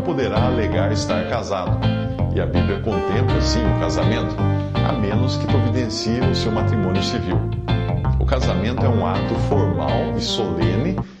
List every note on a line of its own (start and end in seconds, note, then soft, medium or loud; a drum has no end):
0.01 0.38 C4 loud
0.20 0.29 F2 medium
0.20 0.29 C3 medium
0.35 0.70 F1 loud
0.35 0.58 F2 medium
0.35 0.48 F3 medium
0.35 0.47 A3 medium
0.35 0.56 A3 medium
0.35 0.48 C4 medium
0.35 0.56 C4 medium
0.35 0.76 D#4 medium
0.35 0.54 F4 medium
0.35 0.56 F4 loud
0.35 0.54 A4 medium
0.35 0.54 C5 loud
0.57 0.66 F2 medium
0.57 0.66 C3 medium
0.72 1.26 G1 medium
0.72 0.94 G2 medium
0.72 1.21 D4 medium
0.94 1.03 F2 medium
0.94 1.02 C3 medium
1.08 1.21 F3 medium
1.08 1.29 A3 medium
1.08 1.21 A3 medium
1.08 1.29 C4 medium
1.08 1.21 C4 medium
1.08 1.27 F4 medium
1.08 1.30 F4 medium
1.08 1.27 A4 medium
1.08 1.28 C5 loud
1.30 1.39 F2 medium
1.30 1.39 C3 medium
1.47 2.52 C4 medium
1.66 1.81 A1 medium
1.66 1.76 F2 medium
1.66 1.76 A2 medium
1.66 1.76 C3 medium
1.66 muted clean electric guitar stroke soft
1.82 2.17 A1 medium
1.82 2.04 A2 medium
1.82 1.94 F3 medium
1.82 2.02 A3 medium
1.82 1.94 A3 medium
1.82 2.03 C4 medium
1.82 1.95 C4 medium
1.82 2.00 F4 medium
1.82 2.03 F4 medium
1.82 2.01 A4 medium
1.82 2.01 C5 loud
2.03 2.12 F2 medium
2.03 2.12 C3 medium
2.03 2.09 A4 soft
2.03 2.10 C5 soft
2.19 2.53 F1 medium
2.19 2.41 F2 medium
2.40 2.49 F2 medium
2.40 2.49 C3 medium
2.40 2.46 A4 soft
2.40 2.46 C5 soft
2.55 2.75 F1 medium
2.55 2.68 F2 medium
2.55 2.67 F3 medium
2.55 2.76 A3 medium
2.55 2.68 A3 medium
2.55 2.68 C4 medium
2.55 2.76 C4 medium
2.55 2.74 F4 medium
2.55 2.76 F4 medium
2.55 2.74 A4 medium
2.55 2.74 C5 medium
2.77 2.86 F2 soft
2.77 2.86 C3 soft
2.92 3.21 D4 loud
2.92 3.27 G4 loud
3.12 3.28 G1 medium
3.12 3.22 G2 medium
3.12 3.22 D3 medium
3.28 3.63 C2 medium
3.28 3.50 C3 medium
3.28 3.41 G3 medium
3.28 3.49 A#3 medium
3.28 3.41 A#3 medium
3.28 3.49 D4 medium
3.28 3.41 D4 medium
3.28 4.36 D#4 loud
3.28 3.58 F4 loud
3.28 3.47 G4 medium
3.28 3.49 G4 medium
3.28 3.47 A#4 medium
3.28 3.47 D5 loud
3.50 3.59 G2 medium
3.50 3.59 D3 medium
3.65 4.00 A#1 medium
3.65 3.87 A#2 medium
3.65 3.94 G4 loud
3.87 3.95 G2 medium
3.87 3.95 D3 medium
4.01 4.36 A1 medium
4.01 4.24 A2 medium
4.01 4.14 G3 medium
4.01 4.22 A#3 medium
4.01 4.14 A#3 medium
4.01 4.22 D4 medium
4.01 4.14 D4 medium
4.01 4.31 G4 medium
4.01 4.20 G4 medium
4.01 4.23 G4 medium
4.01 4.20 A#4 medium
4.01 4.21 D5 medium
4.24 4.32 G2 medium
4.24 4.32 D3 medium
4.38 4.73 G1 medium
4.38 4.60 G2 medium
4.38 4.71 D4 loud
4.38 4.55 G4 loud
4.60 4.69 G2 medium
4.60 4.69 D3 medium
4.60 muted clean electric guitar stroke soft
4.71 4.87 A#2 medium
4.71 4.79 D4 medium
4.71 5.44 D4 loud
4.71 4.93 G4 medium
4.75 4.95 A#1 medium
4.75 4.87 G3 medium
4.75 4.95 A#3 medium
4.75 4.87 A#3 medium
4.75 5.15 C4 medium
4.75 4.96 D4 medium
4.75 4.87 D4 medium
4.75 4.96 G4 loud
4.75 4.94 A#4 medium
4.75 4.94 D5 loud
4.96 5.05 G2 medium
4.96 5.06 D3 medium
4.96 5.02 A#4 soft
4.96 5.02 D5 soft
5.11 5.46 G1 medium
5.11 5.33 G2 medium
5.11 5.73 D4 medium
5.34 5.42 G2 medium
5.34 5.42 D3 medium
5.48 5.68 G1 medium
5.48 5.61 G2 medium
5.48 5.61 G3 medium
5.48 5.69 A#3 medium
5.48 5.61 A#3 medium
5.48 5.69 D4 medium
5.48 5.61 D4 medium
5.48 5.67 G4 medium
5.48 5.69 G4 medium
5.48 5.67 A#4 medium
5.48 5.67 D5 medium
5.71 5.79 G2 medium
5.71 5.79 D3 medium
5.71 5.86 D#4 medium
5.87 8.02 F4 loud
6.07 6.16 F2 medium
6.07 6.16 C3 medium
6.21 6.56 F1 medium
6.21 6.43 F2 medium
6.21 6.34 F3 medium
6.21 6.34 A3 medium
6.21 6.42 C4 medium
6.21 6.34 C4 medium
6.21 6.40 F4 medium
6.21 6.42 F4 medium
6.21 6.40 A4 medium
6.21 6.42 A4 medium
6.21 6.40 C5 loud
6.43 6.52 F2 medium
6.43 6.52 C3 medium
6.58 7.12 G1 medium
6.58 6.80 G2 medium
6.80 6.89 F2 medium
6.80 6.89 C3 medium
6.95 7.07 F3 medium
6.95 7.07 A3 medium
6.95 7.15 C4 medium
6.95 7.07 C4 medium
6.95 7.13 F4 medium
6.95 7.15 F4 loud
6.95 7.13 A4 medium
6.95 7.15 A4 medium
6.95 7.14 C5 loud
7.16 7.25 F2 medium
7.16 7.25 C3 medium
7.31 7.51 A1 medium
7.31 7.44 A2 medium
7.53 7.61 F2 medium
7.53 7.61 C3 medium
7.53 muted clean electric guitar stroke soft
7.68 7.88 A1 loud
7.68 7.80 A2 medium
7.68 7.80 F3 medium
7.68 7.80 A3 medium
7.68 7.88 C4 medium
7.68 7.80 C4 medium
7.68 7.86 F4 medium
7.68 7.89 F4 loud
7.68 7.87 A4 medium
7.68 7.89 A4 medium
7.68 7.87 C5 loud
7.89 8.04 F1 medium
7.89 7.98 F2 medium
7.89 7.98 C3 medium
7.89 7.95 A4 soft
7.89 7.95 C5 soft
8.05 8.39 C2 loud
8.05 8.27 C3 medium
8.26 8.35 F2 medium
8.26 8.35 C3 medium
8.41 8.76 F1 medium
8.41 8.63 F2 medium
8.41 8.53 F3 medium
8.41 8.53 A3 medium
8.41 8.53 C4 medium
8.41 8.62 C4 medium
8.41 8.59 F4 medium
8.41 8.62 F4 medium
8.41 8.60 A4 medium
8.41 8.62 A4 loud
8.41 8.60 C5 loud
8.62 8.71 F2 medium
8.62 8.71 C3 medium
8.78 8.98 G1 loud
8.78 8.90 G2 medium
8.78 9.18 A#3 loud
8.99 9.08 G2 medium
8.99 9.08 D3 medium
9.14 9.34 A#1 medium
9.14 9.27 A#2 medium
9.14 9.26 G3 medium
9.14 9.26 A#3 medium
9.14 9.35 A#3 medium
9.14 9.55 C4 loud
9.14 9.26 D4 medium
9.14 9.35 D4 medium
9.14 9.33 G4 medium
9.14 9.35 G4 loud
9.14 9.33 A#4 medium
9.14 9.33 D5 medium
9.34 9.50 A#1 medium
9.34 9.44 G2 medium
9.34 9.45 A#2 medium
9.34 9.44 D3 medium
9.51 9.86 G1 medium
9.51 9.73 G2 medium
9.51 9.76 D4 loud
9.72 9.81 G2 medium
9.72 9.81 D3 medium
9.72 9.92 C4 loud
9.87 10.22 A#1 medium
9.87 10.10 A#2 medium
9.87 9.99 G3 medium
9.87 10.00 A#3 medium
9.87 10.08 A#3 medium
9.87 10.26 A#3 loud
9.87 10.00 D4 medium
9.87 10.08 D4 medium
9.87 10.06 G4 medium
9.87 10.09 G4 medium
9.87 10.06 A#4 medium
9.87 10.07 D5 medium
10.09 10.18 G2 medium
10.09 10.18 D3 medium
10.09 10.15 A#4 soft
10.09 10.15 D5 soft
10.27 10.65 G3 loud
10.45 10.54 G2 medium
10.45 10.54 D3 medium
10.61 10.95 A1 medium
10.61 10.83 A2 medium
10.61 11.04 D3 medium
10.61 10.73 G3 medium
10.61 10.81 A#3 medium
10.61 10.73 A#3 medium
10.61 10.82 D4 medium
10.61 10.73 D4 medium
10.61 10.79 G4 medium
10.61 10.82 G4 medium
10.61 10.80 A#4 medium
10.61 10.80 D5 loud
10.82 10.91 A#3 medium
10.82 10.91 D4 medium
10.82 10.88 D5 soft
10.98 11.04 A#1 loud
10.98 11.04 A#2 medium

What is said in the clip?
poderá alegar estar casado. E a Bíblia contempla, sim, o casamento, a menos que providencie o seu matrimônio civil. O casamento é um ato formal e solene